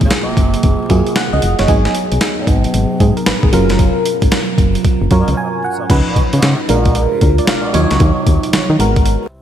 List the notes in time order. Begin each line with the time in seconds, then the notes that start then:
Already playing: F#3 A#3 F4 G#4
0.01 G#1, kick, closed hi-hat
0.10 snare, closed hi-hat
0.37 F#1, kick, closed hi-hat
0.54 closed hi-hat
0.63 F#1, kick, closed hi-hat
0.89 F#2 F#3 A#3 F4 G#4, kick, closed hi-hat
1.07 closed hi-hat
1.16 F#5, snare, closed hi-hat
1.33 C#2 D#5
1.42 F1, closed hi-hat
1.59 F#1 C#5, snare, closed hi-hat
1.68 G#1 F#3 B3 D#4 G#4, kick, closed hi-hat
1.85 snare
1.95 closed hi-hat
2.12 B1, closed hi-hat
2.21 snare, closed hi-hat
2.47 G#1, kick, closed hi-hat
2.64 closed hi-hat
2.74 G#1, closed hi-hat
3.00 G#2 G#4, kick, closed hi-hat
3.17 A#4, closed hi-hat
3.26 G#1 B4, snare, closed hi-hat
3.43 G#1 G#4, kick
3.52 F#1 F#3 C#4 F4 A#4, closed hi-hat
3.70 snare, closed hi-hat
3.79 kick, closed hi-hat
4.06 closed hi-hat
4.22 G#1, kick, closed hi-hat
4.32 snare, closed hi-hat
4.58 F#1, kick, closed hi-hat
4.75 closed hi-hat
4.85 kick, closed hi-hat
5.02 F#1
5.11 F#2 F#3 C#4 F4 A#4 C#5, kick, closed hi-hat
5.28 C#2, closed hi-hat
5.37 G#5
5.64 F#5
5.89 C#2 F3 C#4 D#4 B4, kick, closed hi-hat, crash
6.16 C#3, kick, closed hi-hat
6.33 C#3, closed hi-hat
6.42 C#3, snare, closed hi-hat
6.68 A#1 G#3 D4 F4 A#4, closed hi-hat
6.85 kick, closed hi-hat
6.95 closed hi-hat
7.21 D2 A#4, kick, closed hi-hat
7.38 D5, closed hi-hat
7.47 F5, snare, closed hi-hat
7.64 D5
7.73 D#2 F#3 D#4 F4 C#5, closed hi-hat
7.91 C#2, snare, closed hi-hat
8.00 D#2, kick, closed hi-hat
8.27 D#2, kick, closed hi-hat
8.43 closed hi-hat
8.53 D#3, snare, closed hi-hat
8.70 D#3
8.79 G#1 G#3 B3 F#4 A#4, closed hi-hat
8.96 kick, closed hi-hat
9.06 closed hi-hat